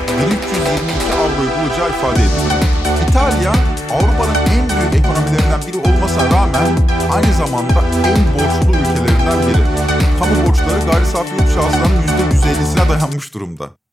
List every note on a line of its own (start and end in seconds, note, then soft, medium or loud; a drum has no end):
0.00 1.20 E3 medium
0.00 0.16 G3 medium
0.00 0.16 B3 medium
0.00 0.17 E4 medium
0.00 1.20 E4 medium
0.00 1.20 G4 medium
0.00 0.17 B4 medium
0.00 1.20 B4 medium
0.00 riser medium
0.08 0.28 E2 medium
0.08 0.25 B3 medium
0.08 0.25 E4 medium
0.08 0.25 G4 medium
0.08 0.25 E5 medium
0.08 0.25 G5 medium
0.08 snare medium
0.08 open hi-hat loud
0.08 cabasa medium
0.19 0.29 G3 medium
0.19 0.29 B3 medium
0.19 0.29 E4 medium
0.19 0.29 B4 medium
0.19 cabasa soft
0.30 0.63 E2 medium
0.30 0.62 G3 medium
0.30 0.63 B3 medium
0.30 0.63 E4 medium
0.30 0.63 G4 medium
0.30 0.63 B4 medium
0.30 0.63 E5 medium
0.30 0.63 G5 loud
0.30 kick loud
0.30 snare medium
0.30 closed hi-hat medium
0.30 cabasa soft
0.42 snare medium
0.42 closed hi-hat soft
0.54 snare medium
0.54 open hi-hat loud
0.54 cabasa medium
0.65 0.75 E2 loud
0.65 0.75 G3 medium
0.65 0.75 B3 medium
0.65 0.75 B3 loud
0.65 0.75 E4 medium
0.65 0.75 G4 medium
0.65 0.75 B4 medium
0.65 0.75 E5 medium
0.65 0.75 G5 loud
0.65 snare medium
0.65 closed hi-hat soft
0.65 cabasa soft
0.76 1.09 E2 medium
0.76 1.09 G3 medium
0.76 1.09 B3 medium
0.76 1.09 E4 medium
0.76 1.09 G4 medium
0.76 1.09 B4 medium
0.76 1.09 E5 medium
0.76 1.09 G5 medium
0.76 kick loud
0.76 snare loud
0.76 closed hi-hat medium
0.76 cabasa soft
0.89 snare medium
0.89 closed hi-hat soft
1.00 snare medium
1.00 open hi-hat loud
1.00 cabasa medium
1.11 1.21 E2 medium
1.11 1.21 G3 medium
1.11 1.21 B3 medium
1.11 1.21 B3 loud
1.11 1.21 E4 medium
1.11 1.21 G4 loud
1.11 1.22 B4 medium
1.11 1.21 E5 medium
1.11 1.21 G5 loud
1.11 snare medium
1.11 closed hi-hat soft
1.11 cabasa soft
1.23 1.45 B3 medium
1.23 1.45 E4 medium
1.23 1.45 G4 medium
1.23 1.45 E5 medium
1.23 1.44 G5 loud
1.46 1.68 B3 medium
1.46 1.68 E4 medium
1.46 1.68 G4 medium
1.46 1.68 E5 medium
1.46 1.68 G5 loud
1.70 1.91 B3 medium
1.70 1.91 E4 medium
1.70 1.91 G4 medium
1.70 1.91 E5 medium
1.70 1.91 G5 loud
1.92 2.14 B3 medium
1.92 2.14 E4 medium
1.92 2.14 G4 medium
1.92 2.14 E5 medium
1.92 2.14 G5 loud
2.15 2.48 D2 medium
2.15 5.81 D3 medium
2.15 2.47 A3 medium
2.15 5.81 D4 medium
2.15 2.47 D4 medium
2.15 5.81 F#4 medium
2.15 2.47 F#4 medium
2.15 5.81 A4 medium
2.15 2.47 D5 medium
2.15 2.47 F#5 loud
2.15 kick loud
2.15 closed hi-hat medium
2.15 crash loud
2.15 downlifter medium
2.15 cabasa soft
2.27 closed hi-hat soft
2.39 open hi-hat loud
2.39 cabasa medium
2.50 2.82 D2 loud
2.50 2.77 A3 loud
2.50 2.77 D4 medium
2.50 2.77 F#4 medium
2.50 2.77 D5 medium
2.50 2.77 F#5 loud
2.50 closed hi-hat medium
2.50 cabasa soft
2.62 kick loud
2.62 snare loud
2.62 closed hi-hat medium
2.62 cabasa soft
2.73 closed hi-hat soft
2.85 3.17 D2 loud
2.85 3.02 A3 medium
2.85 3.02 D4 medium
2.85 3.02 F#4 medium
2.85 3.02 D5 medium
2.85 3.02 F#5 medium
2.85 3.02 F#5 loud
2.85 open hi-hat loud
2.85 cabasa medium
2.96 closed hi-hat medium
2.96 cabasa soft
3.08 kick loud
3.08 closed hi-hat medium
3.08 cabasa soft
3.19 3.52 D2 medium
3.19 3.36 A3 medium
3.19 3.36 D4 medium
3.19 3.36 F#4 medium
3.19 3.36 D5 medium
3.19 3.36 F#5 loud
3.19 closed hi-hat soft
3.31 open hi-hat loud
3.31 cabasa medium
3.42 closed hi-hat medium
3.42 cabasa soft
3.54 3.69 D2 loud
3.54 3.71 A3 medium
3.54 3.71 D4 medium
3.54 3.71 F#4 medium
3.54 3.71 D5 medium
3.54 3.71 F#5 loud
3.54 kick loud
3.54 snare loud
3.54 closed hi-hat medium
3.54 cabasa soft
3.65 closed hi-hat soft
3.77 open hi-hat loud
3.77 cabasa medium
3.89 closed hi-hat medium
3.89 cabasa soft
4.00 4.32 D2 loud
4.00 4.32 A3 loud
4.00 4.32 D4 medium
4.00 4.32 F#4 medium
4.00 4.32 D5 medium
4.00 4.32 F#5 loud
4.00 kick loud
4.00 closed hi-hat medium
4.00 cabasa soft
4.12 closed hi-hat soft
4.23 open hi-hat loud
4.23 cabasa medium
4.35 4.67 D2 loud
4.35 4.62 A3 loud
4.35 4.62 D4 medium
4.35 4.62 F#4 medium
4.35 4.62 D5 medium
4.35 4.62 F#5 loud
4.35 closed hi-hat medium
4.35 cabasa soft
4.46 kick loud
4.46 snare loud
4.46 closed hi-hat medium
4.46 cabasa soft
4.58 closed hi-hat soft
4.69 5.02 D2 loud
4.69 4.86 A3 medium
4.69 4.86 D4 medium
4.69 4.86 F#4 medium
4.69 4.86 D5 medium
4.69 4.86 F#5 medium
4.69 open hi-hat loud
4.69 cabasa medium
4.81 closed hi-hat medium
4.81 cabasa soft
4.92 kick loud
4.92 closed hi-hat medium
4.92 cabasa soft
5.04 5.36 D2 medium
5.04 5.21 A3 medium
5.04 5.21 D4 medium
5.04 5.21 F#4 medium
5.04 5.21 D5 medium
5.04 5.21 F#5 medium
5.04 5.21 F#5 loud
5.04 closed hi-hat soft
5.15 open hi-hat loud
5.15 cabasa medium
5.27 closed hi-hat medium
5.27 cabasa soft
5.38 5.53 D2 loud
5.38 5.56 A3 medium
5.38 5.56 D4 medium
5.38 5.56 F#4 medium
5.38 5.55 D5 medium
5.38 5.56 F#5 loud
5.38 5.56 F#5 medium
5.38 kick loud
5.38 snare loud
5.38 closed hi-hat medium
5.38 cabasa soft
5.50 closed hi-hat soft
5.62 open hi-hat loud
5.62 cabasa medium
5.73 closed hi-hat medium
5.73 cabasa soft
5.85 6.17 E2 medium
5.85 9.50 E3 medium
5.85 6.17 B3 medium
5.85 9.50 E4 medium
5.85 6.17 E4 medium
5.85 9.50 G4 medium
5.85 6.17 G4 medium
5.85 9.50 B4 medium
5.85 6.17 E5 medium
5.85 6.17 G5 loud
5.85 kick loud
5.85 closed hi-hat medium
5.85 cabasa soft
5.96 closed hi-hat soft
6.08 open hi-hat loud
6.08 cabasa medium
6.19 6.52 E2 loud
6.19 6.46 B3 loud
6.19 6.46 E4 medium
6.19 6.46 G4 medium
6.19 6.46 E5 medium
6.19 6.46 G5 loud
6.19 closed hi-hat medium
6.19 cabasa soft
6.31 kick loud
6.31 snare loud
6.31 closed hi-hat medium
6.31 cabasa soft
6.42 closed hi-hat soft
6.54 6.86 E2 loud
6.54 6.71 B3 medium
6.54 6.71 E4 medium
6.54 6.71 G4 medium
6.54 6.71 E5 medium
6.54 6.71 G5 medium
6.54 open hi-hat loud
6.54 cabasa medium
6.65 closed hi-hat medium
6.65 cabasa soft
6.77 kick loud
6.77 closed hi-hat medium
6.77 cabasa soft
6.88 7.21 E2 loud
6.88 7.06 B3 medium
6.88 7.06 E4 medium
6.88 7.06 G4 medium
6.88 7.05 E5 medium
6.88 7.05 G5 loud
6.88 7.06 G5 loud
6.88 closed hi-hat soft
7.00 open hi-hat loud
7.00 cabasa medium
7.12 closed hi-hat medium
7.12 cabasa soft
7.23 7.38 E2 loud
7.23 7.40 B3 medium
7.23 7.40 E4 medium
7.23 7.40 G4 medium
7.23 7.40 E5 medium
7.23 7.40 G5 loud
7.23 kick loud
7.23 snare loud
7.23 closed hi-hat medium
7.23 cabasa soft
7.35 closed hi-hat soft
7.46 open hi-hat loud
7.46 cabasa medium
7.58 closed hi-hat soft
7.58 cabasa soft
7.69 8.02 E2 medium
7.69 8.01 B3 medium
7.69 8.01 E4 medium
7.69 8.01 G4 medium
7.69 8.01 E5 medium
7.69 8.01 G5 loud
7.69 kick loud
7.69 closed hi-hat medium
7.69 cabasa soft
7.81 closed hi-hat soft
7.92 open hi-hat loud
7.92 cabasa medium
8.04 8.36 E2 loud
8.04 8.31 B3 loud
8.04 8.31 E4 medium
8.04 8.31 G4 medium
8.04 8.31 E5 medium
8.04 8.31 G5 loud
8.04 closed hi-hat soft
8.04 cabasa soft
8.15 kick loud
8.15 snare loud
8.15 closed hi-hat medium
8.15 cabasa soft
8.27 closed hi-hat soft
8.38 8.71 E2 loud
8.38 8.56 B3 medium
8.38 8.56 E4 medium
8.38 8.56 G4 medium
8.38 8.56 E5 medium
8.38 8.55 G5 medium
8.38 8.56 G5 medium
8.38 open hi-hat loud
8.38 cabasa medium
8.50 closed hi-hat soft
8.50 cabasa soft
8.62 kick loud
8.62 closed hi-hat medium
8.62 cabasa soft
8.73 9.05 E2 medium
8.73 8.90 B3 medium
8.73 8.90 E4 medium
8.73 8.90 G4 medium
8.73 8.90 E5 medium
8.73 8.90 G5 loud
8.73 closed hi-hat soft
8.85 open hi-hat loud
8.85 cabasa medium
8.96 closed hi-hat soft
8.96 cabasa soft
9.08 9.17 E2 loud
9.08 9.17 B3 medium
9.08 9.17 E4 medium
9.08 9.17 G4 medium
9.08 9.17 E5 medium
9.08 9.17 G5 medium
9.08 kick loud
9.08 snare loud
9.08 closed hi-hat medium
9.08 cabasa soft
9.19 9.52 E2 medium
9.19 9.51 B3 medium
9.19 9.51 E4 medium
9.19 9.51 G4 medium
9.19 9.51 E5 medium
9.19 9.51 G5 loud
9.19 closed hi-hat soft
9.31 open hi-hat loud
9.31 cabasa medium
9.42 closed hi-hat soft
9.42 cabasa soft
9.54 9.86 D2 medium
9.54 13.13 D3 medium
9.54 9.86 A3 medium
9.54 9.86 D4 medium
9.54 13.13 D4 medium
9.54 9.86 F#4 medium
9.54 13.13 F#4 medium
9.54 13.13 A4 medium
9.54 9.86 D5 medium
9.54 9.86 F#5 loud
9.54 kick loud
9.54 closed hi-hat medium
9.54 cabasa soft
9.65 closed hi-hat soft
9.77 open hi-hat loud
9.77 cabasa medium
9.88 10.21 D2 loud
9.88 10.16 A3 loud
9.88 10.16 D4 medium
9.88 10.16 F#4 medium
9.88 10.16 D5 medium
9.88 10.16 F#5 loud
9.88 closed hi-hat soft
9.88 cabasa soft
10.00 kick loud
10.00 snare loud
10.00 closed hi-hat medium
10.00 cabasa soft
10.12 closed hi-hat soft
10.23 10.55 D2 loud
10.23 10.40 A3 medium
10.23 10.40 D4 medium
10.23 10.40 F#4 medium
10.23 10.40 D5 medium
10.23 10.40 F#5 medium
10.23 open hi-hat loud
10.23 cabasa medium
10.35 closed hi-hat soft
10.35 cabasa soft
10.46 kick loud
10.46 closed hi-hat medium
10.46 cabasa soft
10.58 10.90 D2 loud
10.58 10.75 A3 medium
10.58 10.75 D4 medium
10.58 10.75 F#4 medium
10.58 10.75 D5 medium
10.58 10.75 F#5 loud
10.58 closed hi-hat soft
10.69 open hi-hat loud
10.69 cabasa medium
10.81 closed hi-hat medium
10.81 cabasa soft
10.92 11.07 D2 loud
10.92 11.09 A3 medium
10.92 11.09 D4 medium
10.92 11.09 F#4 medium
10.92 11.09 D5 medium
10.92 11.09 F#5 loud
10.92 kick loud
10.92 snare loud
10.92 closed hi-hat medium
10.92 cabasa soft
11.04 closed hi-hat soft
11.15 open hi-hat loud
11.15 cabasa medium
11.27 closed hi-hat soft
11.27 cabasa soft
11.38 11.71 D2 medium
11.38 11.70 A3 medium
11.38 11.70 D4 medium
11.38 11.70 F#4 medium
11.38 11.70 D5 medium
11.38 11.70 F#5 loud
11.38 kick loud
11.38 closed hi-hat medium
11.38 cabasa soft
11.50 closed hi-hat soft
11.62 open hi-hat loud
11.62 cabasa medium
11.73 12.05 D2 loud
11.73 12.00 A3 loud
11.73 12.00 D4 medium
11.73 12.00 F#4 medium
11.73 12.00 D5 medium
11.73 12.00 F#5 loud
11.73 closed hi-hat medium
11.73 cabasa soft
11.85 kick loud
11.85 snare loud
11.85 closed hi-hat medium
11.85 cabasa soft
11.96 closed hi-hat soft
12.08 12.40 D2 loud
12.08 12.25 A3 medium
12.08 12.25 D4 medium
12.08 12.25 F#4 medium
12.08 12.25 D5 medium
12.08 12.25 F#5 medium
12.08 open hi-hat loud
12.08 cabasa medium
12.19 closed hi-hat medium
12.19 cabasa soft
12.31 kick loud
12.31 closed hi-hat medium
12.31 cabasa soft
12.42 12.75 D2 loud
12.42 12.59 A3 medium
12.42 12.59 D4 medium
12.42 12.59 F#4 medium
12.42 12.59 D5 medium
12.42 12.59 F#5 loud
12.42 closed hi-hat soft
12.54 open hi-hat loud
12.54 cabasa medium
12.65 closed hi-hat medium
12.65 cabasa soft
12.77 12.92 D2 medium
12.77 12.94 A3 medium
12.77 12.94 D4 medium
12.77 12.94 F#4 medium
12.77 12.94 D5 medium
12.77 12.94 F#5 loud
12.77 kick loud
12.77 snare loud
12.77 closed hi-hat medium
12.77 cabasa soft
12.89 closed hi-hat soft
13.00 open hi-hat loud
13.00 cabasa medium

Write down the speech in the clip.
1322 avroyu bulacağı ifade ediliyor. İtalya Avrupa'nın en büyük ekonomilerinden biri olmasına rağmen aynı zamanda en borçlu ülkelerinden biri. Kamu borçları gayri safi yurt şahıslarının %150'sine dayanmış durumda.